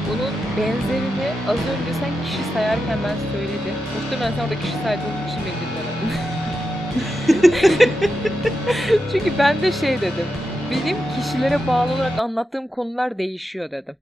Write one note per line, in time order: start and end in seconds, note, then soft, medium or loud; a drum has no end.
0.00 0.39 G#1 medium
0.00 0.42 G#2 loud
0.00 0.43 D#3 medium
0.00 0.43 G#3 loud
0.05 kick medium
0.05 crash medium
0.26 snare soft
0.43 0.79 C#1 medium
0.43 0.80 C#2 medium
0.43 0.81 G#2 medium
0.43 0.81 C#3 medium
0.43 kick loud
0.80 1.17 G1 loud
0.80 1.17 G2 medium
0.80 1.18 D3 loud
0.80 1.19 G3 loud
0.80 kick loud
0.80 crash medium
1.17 1.55 B1 medium
1.17 1.56 B2 medium
1.17 1.57 F#3 medium
1.17 1.58 B3 loud
1.56 2.29 E1 loud
1.56 2.32 E2 loud
1.56 2.32 B2 loud
1.56 2.33 E3 loud
1.56 kick loud
1.56 snare loud
1.56 crash medium
2.32 2.68 F#1 loud
2.32 2.70 F#2 medium
2.32 2.70 C#3 loud
2.32 2.71 F#3 loud
2.32 snare medium
2.70 3.07 C#1 medium
2.70 3.06 C#2 loud
2.70 3.07 G#2 medium
2.70 3.08 C#3 loud
2.70 3.11 B4 medium
2.70 mid tom medium
2.90 floor tom medium
3.08 4.20 C#1 medium
3.08 4.22 C#2 loud
3.08 4.22 G#2 medium
3.08 4.23 C#3 loud
3.08 3.83 C#5 medium
3.08 kick medium
3.08 crash medium
3.48 crash medium
3.86 4.63 D5 medium
3.86 crash medium
4.22 5.34 D1 medium
4.22 5.36 D2 medium
4.22 5.37 A2 medium
4.22 5.37 D3 medium
4.22 kick medium
4.22 crash medium
4.62 5.41 F#5 medium
4.62 snare loud
4.62 crash medium
5.00 crash medium
5.37 6.49 E1 medium
5.37 6.51 E2 medium
5.37 6.51 B2 loud
5.37 6.51 E3 loud
5.37 6.11 G#5 medium
5.37 kick medium
5.37 crash medium
5.76 crash medium
6.14 6.91 F#5 medium
6.14 kick loud
6.14 crash medium
6.52 6.88 A1 medium
6.52 6.89 A2 medium
6.52 6.90 E3 medium
6.52 6.90 A3 medium
6.52 kick loud
6.52 crash medium
6.90 7.26 C#1 loud
6.90 7.27 C#2 loud
6.90 7.28 G#2 loud
6.90 7.28 C#3 loud
6.90 7.30 E5 medium
6.90 kick loud
6.90 crash medium
7.29 7.64 C#1 medium
7.29 7.60 C#2 medium
7.29 7.60 G#2 medium
7.29 8.81 C#5 medium
7.29 crash medium
7.51 snare soft
7.66 8.02 D1 medium
7.66 8.04 D2 loud
7.66 8.05 A2 loud
7.66 8.05 D3 loud
7.66 snare loud
7.66 crash medium
8.05 8.41 C#1 medium
8.05 8.42 C#2 medium
8.05 8.43 G#2 medium
8.05 8.43 C#3 loud
8.05 kick loud
8.05 crash medium
8.43 8.79 D1 medium
8.43 8.81 D2 loud
8.43 8.81 A2 loud
8.43 8.82 D3 loud
8.43 kick loud
8.43 crash medium
8.82 9.17 C#1 medium
8.82 9.13 C#2 medium
8.82 9.13 G#2 medium
8.82 9.19 B4 medium
8.82 crash medium
9.20 10.30 C#1 medium
9.20 10.33 C#2 medium
9.20 10.34 G#2 loud
9.20 10.34 C#3 loud
9.20 9.95 C#5 medium
9.20 kick loud
9.20 crash medium
9.59 crash medium
9.96 10.75 D5 medium
9.96 crash medium
10.35 11.45 D1 medium
10.35 11.48 D2 medium
10.35 11.48 A2 medium
10.35 11.49 D3 loud
10.35 kick loud
10.35 crash medium
10.73 11.52 F#5 loud
10.73 snare loud
10.73 crash medium
11.11 crash medium
11.49 12.19 E1 medium
11.49 12.19 E2 loud
11.49 12.19 B2 loud
11.49 12.19 E3 loud
11.49 12.07 G#5 loud
11.49 kick loud
11.49 crash medium
11.87 crash medium
12.07 12.19 F#5 loud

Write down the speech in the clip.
Bunun benzerini az önce sen kişi sayarken ben söyledim. Muhtemelen sen orada kişi saydığın için beni dinlemedin. Çünkü ben de şey dedim. Benim kişilere bağlı olarak anlattığım konular değişiyor dedim.